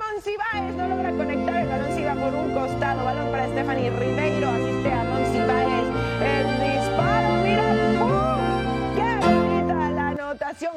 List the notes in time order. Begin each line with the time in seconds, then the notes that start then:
0.52 F2 A3 F4 C5 F5
0.79 C4 F4 G4 A4
1.06 C4 F4 A4
1.34 C4 F4 A4 A#4
1.61 C2 A4
1.88 C4 F4 G4 A4
2.15 C4 F4 A4
2.42 C4 F4 G4 A4
2.69 A#1 A#3 F4 D5
2.96 D4 F4 A#4
3.23 D4 F4 A#4
3.50 D4 F4 A#4
3.78 A#1 G3 G4 C5 E5
4.05 C4 E4 G4
4.32 C4 E4 G4
4.59 C4 E4 G4
4.85 A1 A3 F4 F5
5.11 C4 F4 G4 A4
5.38 C4 F4 A4
5.65 C4 F4 A4 C5
5.91 A#1 A#3 A#4 D5 G5
6.18 A#3 D4 G4 A4
6.45 A#3 D4 G4
6.72 A#3 D4 G4
6.86 A#4
6.99 C2 A3 F4 F5
7.27 A3 C4 F4
7.41 G4
7.54 A3 C4 F4 A4
7.82 A3 C4 F4
7.95 F4
8.07 C2 A#3 G4 C5 G5
8.36 A#3 C4 F4 G4
8.65 A#3 C4 E4 G4
8.94 A#3 C4 G4
9.21 F2 F3 A3 C4 F4 C5 F5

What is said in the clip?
Monsiváis no logra conectar, el balón se iba por un costado, balón para Stephanie Ribeiro, asiste a Monsiváis. El disparo, mira, ¡pum! ¡Qué bonita la anotación!